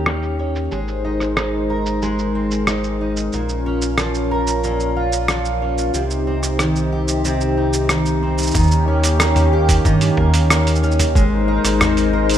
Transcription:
0.00 0.69 D#2 medium
0.00 0.69 D#3 medium
0.00 0.71 D#3 medium
0.00 0.69 A#3 medium
0.00 0.69 C#4 medium
0.00 0.69 G4 medium
0.00 0.78 G4 medium
0.00 1.69 A#4 medium
0.06 0.38 C#4 medium
0.06 cross-stick medium
0.06 shaker soft
0.23 shaker soft
0.39 0.78 C#4 medium
0.55 shaker soft
0.71 3.30 G#1 medium
0.71 2.01 G#3 medium
0.71 3.30 G#3 medium
0.71 3.30 D#4 medium
0.71 5.90 A#4 medium
0.71 3.30 C5 medium
0.71 shaker soft
0.88 shaker soft
1.05 1.36 D#4 medium
1.20 cross-stick soft
1.20 shaker medium
1.37 2.67 D#4 medium
1.37 cross-stick medium
1.37 shaker soft
1.70 4.31 A#4 medium
1.86 shaker medium
2.02 3.39 G#3 medium
2.02 shaker soft
2.19 shaker soft
2.35 3.39 C4 medium
2.51 shaker medium
2.67 3.00 D#4 medium
2.67 cross-stick medium
2.67 shaker medium
2.84 shaker soft
3.01 3.40 D#4 medium
3.17 shaker medium
3.32 5.91 A#1 medium
3.32 4.63 A#2 medium
3.32 5.91 C#4 medium
3.32 5.91 F4 medium
3.32 shaker soft
3.49 shaker soft
3.66 5.61 C#4 medium
3.82 shaker medium
3.98 5.28 F3 medium
3.98 cross-stick medium
3.98 shaker medium
4.14 shaker soft
4.31 6.01 A#4 medium
4.47 shaker medium
4.64 5.94 A#2 medium
4.64 shaker soft
4.80 shaker soft
4.97 6.01 F4 medium
5.12 shaker medium
5.28 6.01 F3 medium
5.28 cross-stick medium
5.28 shaker medium
5.45 shaker soft
5.62 6.01 C#4 medium
5.78 shaker medium
5.94 8.51 C2 medium
5.94 8.52 C3 medium
5.94 7.24 C3 medium
5.94 8.52 C4 medium
5.94 8.52 D#4 medium
5.94 8.52 G4 medium
5.94 shaker soft
6.10 shaker soft
6.27 8.21 C4 medium
6.43 cross-stick soft
6.43 shaker medium
6.59 7.89 D#3 medium
6.59 cross-stick medium
6.59 shaker medium
6.76 shaker soft
6.92 8.91 G4 medium
7.08 shaker medium
7.25 8.61 C3 medium
7.25 shaker soft
7.41 shaker soft
7.57 8.87 D#4 medium
7.73 shaker medium
7.89 8.55 D#3 medium
7.89 cross-stick medium
7.89 shaker medium
8.06 shaker soft
8.23 8.61 C4 medium
8.38 shaker medium
8.42 shaker soft
8.47 shaker soft
8.51 mid tom medium
8.51 shaker soft
8.55 9.80 D#2 medium
8.55 9.85 D#3 medium
8.55 11.13 D#3 medium
8.55 11.13 A#3 medium
8.55 11.13 C#4 medium
8.55 11.13 G4 medium
8.55 kick loud
8.55 shaker medium
8.63 shaker soft
8.67 shaker soft
8.71 shaker soft
8.88 10.82 C#4 medium
9.04 open hi-hat medium
9.04 shaker medium
9.20 10.17 A#3 medium
9.20 cross-stick loud
9.20 shaker medium
9.36 mid tom medium
9.36 open hi-hat soft
9.36 shaker soft
9.53 11.22 G4 medium
9.69 kick loud
9.69 open hi-hat medium
9.69 shaker medium
9.85 10.11 G2 medium
9.85 11.15 D#3 medium
9.85 kick loud
9.85 shaker medium
10.01 open hi-hat soft
10.01 shaker soft
10.17 11.17 D#2 medium
10.17 10.50 A#3 medium
10.17 kick medium
10.17 mid tom medium
10.34 open hi-hat medium
10.34 shaker medium
10.50 11.80 A#3 medium
10.50 cross-stick loud
10.50 shaker medium
10.67 open hi-hat soft
10.67 shaker soft
10.75 shaker soft
10.83 11.22 C#4 medium
10.83 shaker soft
10.91 shaker soft
10.99 mid tom medium
10.99 open hi-hat medium
10.99 shaker medium
11.15 11.59 G#1 medium
11.15 12.38 G#3 medium
11.15 12.38 D#4 medium
11.15 12.38 A#4 medium
11.15 12.38 C5 medium
11.15 kick loud
11.15 shaker soft
11.48 12.38 D#4 medium
11.64 12.38 G#1 medium
11.64 cross-stick soft
11.64 open hi-hat medium
11.64 shaker medium
11.80 12.38 C4 medium
11.80 cross-stick loud
11.80 mid tom medium
11.80 shaker medium
11.97 open hi-hat soft
11.97 shaker soft
12.13 12.38 A#4 medium
12.29 open hi-hat medium
12.29 shaker soft
12.33 shaker soft

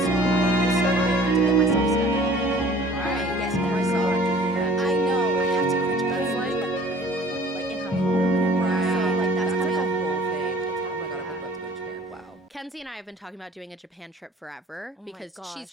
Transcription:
0.02 1.66 B1 soft
0.02 1.28 F4 medium
0.02 0.86 D#5 medium
0.25 0.57 B3 soft
0.44 0.76 D#5 soft
0.64 0.97 B4 soft
0.84 1.29 C#5 medium
0.84 1.18 D#5 soft
1.06 1.39 B4 soft
1.26 1.71 D#4 medium
1.26 1.60 F#4 soft
1.26 1.70 B4 medium
1.48 1.70 D#5 soft
1.69 2.55 C#2 soft
1.69 3.06 C#4 medium
1.69 2.16 A#4 soft
1.91 2.27 A#3 soft
2.13 2.61 F#4 soft
2.13 2.49 C#5 soft
2.35 2.58 A#4 soft
2.58 3.51 C#2 soft
2.58 3.54 G#4 soft
2.81 3.19 G#3 soft
3.05 3.52 F4 medium
3.05 3.44 C#5 soft
3.30 3.54 G#4 soft
3.53 5.58 F#2 soft
3.53 4.57 F4 medium
3.53 4.44 A#4 soft
3.80 4.20 A#3 soft
4.04 4.45 C#5 soft
4.30 4.71 A#4 soft
4.56 7.33 F#4 soft
4.56 6.14 A#4 soft
4.56 4.97 C#5 soft
4.83 5.25 A#4 soft
5.08 5.51 C#4 soft
5.35 5.79 C#5 soft
5.61 6.06 C#3 soft
5.89 6.34 A#3 soft
6.17 6.62 C#5 soft
6.17 6.77 C#5 soft
6.45 6.91 A#4 soft
6.73 7.20 C#5 soft
6.73 7.92 D#5 soft
7.02 7.50 A#4 soft
7.32 7.80 C#4 soft
7.62 7.92 C#5 soft
7.92 11.81 F#2 soft
7.92 11.83 F#4 soft
7.92 11.83 A#4 soft
7.98 11.88 F#3 soft
8.06 11.96 A#3 soft
8.13 12.03 C#4 soft
8.20 12.10 C#5 soft

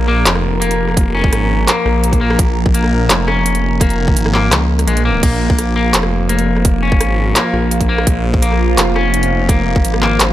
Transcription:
0.00 0.25 A#1 loud
0.00 10.32 F3 medium
0.00 10.32 A#3 medium
0.00 5.19 A#4 medium
0.00 5.21 A#5 medium
0.08 0.25 A#3 loud
0.26 1.31 F1 loud
0.26 clap loud
0.26 closed hi-hat medium
0.35 cross-stick medium
0.61 1.13 A#3 medium
0.61 closed hi-hat medium
0.71 closed hi-hat soft
0.89 cross-stick soft
0.91 cross-stick soft
0.94 kick loud
0.94 cross-stick soft
0.94 closed hi-hat medium
1.03 cross-stick soft
1.15 1.66 C#4 medium
1.24 kick loud
1.32 1.66 G#1 medium
1.32 cross-stick medium
1.32 closed hi-hat medium
1.68 2.19 A#3 medium
1.68 clap loud
1.68 closed hi-hat medium
1.86 2.37 A#1 loud
1.86 cross-stick medium
2.04 closed hi-hat medium
2.13 kick medium
2.13 closed hi-hat soft
2.21 2.38 A#3 loud
2.30 cross-stick medium
2.39 3.08 A#1 loud
2.39 kick loud
2.39 closed hi-hat medium
2.66 kick loud
2.74 3.26 A#3 medium
2.74 closed hi-hat medium
2.84 cross-stick medium
3.10 4.15 F1 loud
3.10 clap loud
3.10 closed hi-hat medium
3.28 3.79 C#4 medium
3.28 cross-stick medium
3.46 closed hi-hat medium
3.55 closed hi-hat soft
3.81 4.32 A#3 medium
3.81 kick loud
3.81 cross-stick medium
3.81 closed hi-hat medium
3.90 closed hi-hat soft
4.08 kick loud
4.16 4.50 G#1 loud
4.16 closed hi-hat medium
4.26 cross-stick medium
4.34 4.51 A#3 loud
4.34 clap medium
4.52 4.86 C#2 loud
4.52 clap loud
4.52 closed hi-hat medium
4.79 cross-stick medium
4.79 closed hi-hat soft
4.87 5.21 A#1 loud
4.87 5.04 G#3 medium
4.87 closed hi-hat medium
4.97 closed hi-hat soft
5.05 5.21 A#3 loud
5.23 5.93 A#1 loud
5.23 5.74 A#3 medium
5.23 10.32 F4 medium
5.23 10.32 C5 medium
5.23 10.32 F5 medium
5.23 kick loud
5.23 closed hi-hat medium
5.23 crash medium
5.50 kick loud
5.59 cross-stick medium
5.59 closed hi-hat medium
5.76 5.93 A#3 loud
5.94 6.99 F1 loud
5.94 clap loud
5.94 closed hi-hat medium
6.03 cross-stick medium
6.29 6.81 A#3 medium
6.29 closed hi-hat medium
6.39 closed hi-hat soft
6.56 cross-stick medium
6.65 kick loud
6.65 closed hi-hat medium
6.83 7.34 C#4 medium
6.92 kick loud
7.00 7.34 G#1 medium
7.00 cross-stick medium
7.00 closed hi-hat medium
7.36 7.87 A#3 medium
7.36 clap loud
7.36 closed hi-hat medium
7.54 8.05 A#1 loud
7.54 cross-stick medium
7.71 closed hi-hat medium
7.81 kick medium
7.81 closed hi-hat soft
7.89 8.06 A#3 loud
7.98 cross-stick medium
8.07 8.77 A#1 loud
8.07 kick loud
8.07 closed hi-hat medium
8.34 kick loud
8.42 8.94 A#3 medium
8.42 closed hi-hat medium
8.52 cross-stick medium
8.78 9.83 F1 loud
8.78 clap loud
8.78 closed hi-hat medium
8.96 9.47 C#4 medium
8.96 cross-stick medium
9.14 closed hi-hat medium
9.23 closed hi-hat soft
9.49 10.00 A#3 medium
9.49 kick loud
9.49 cross-stick medium
9.49 closed hi-hat medium
9.76 kick loud
9.85 10.19 G#1 loud
9.85 closed hi-hat medium
9.94 cross-stick medium
10.02 10.19 A#3 loud
10.02 clap medium
10.20 10.32 G#1 loud
10.20 clap loud
10.20 closed hi-hat medium

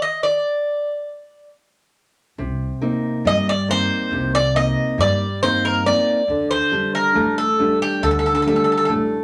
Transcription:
0.02 0.21 D#5 medium
0.23 1.49 D5 medium
2.38 2.69 C2 medium
2.38 3.23 C3 medium
2.82 3.51 A#3 soft
2.82 3.51 C4 soft
2.82 3.51 D#4 medium
3.25 3.86 G2 medium
3.25 4.09 G3 medium
3.25 3.46 D#5 medium
3.49 3.70 D5 medium
3.68 4.38 A#3 soft
3.68 4.38 C4 soft
3.68 4.38 D#4 medium
3.68 4.34 C5 loud
4.11 4.72 C2 medium
4.11 4.96 C3 medium
4.35 4.54 D5 medium
4.55 5.24 A#3 soft
4.55 5.25 C4 soft
4.55 5.25 D#4 medium
4.55 5.00 D#5 medium
4.98 5.89 G2 loud
4.98 5.83 G3 medium
4.98 5.40 D5 loud
5.42 5.85 A#3 soft
5.42 5.85 C4 soft
5.42 5.85 D#4 medium
5.42 5.65 C5 medium
5.65 5.85 A#4 medium
5.86 6.21 A#3 medium
5.86 6.21 C4 soft
5.86 6.21 D#4 medium
5.86 6.50 D5 medium
6.28 6.59 D2 medium
6.28 7.13 D3 medium
6.51 6.91 C5 medium
6.72 7.41 G3 medium
6.72 7.42 D4 medium
6.95 7.35 A#4 medium
7.15 7.76 A1 medium
7.15 7.58 A3 medium
7.38 7.78 A4 medium
7.59 8.29 G3 soft
7.59 8.29 A3 soft
7.59 8.29 D4 medium
7.82 8.04 G4 medium
8.02 8.63 D2 medium
8.02 8.87 D3 medium
8.02 8.10 A4 medium
8.11 8.18 A4 soft
8.19 8.25 A4 medium
8.26 8.33 A4 soft
8.35 8.41 A4 medium
8.42 8.46 A4 soft
8.46 9.16 G3 medium
8.46 8.88 A3 soft
8.46 9.16 D4 medium
8.46 8.55 A4 soft
8.56 8.63 A4 soft
8.64 8.70 A4 soft
8.72 8.76 A4 soft
8.77 8.84 A4 medium
8.85 9.24 A1 loud
8.85 8.92 A4 soft
8.89 9.24 A3 medium

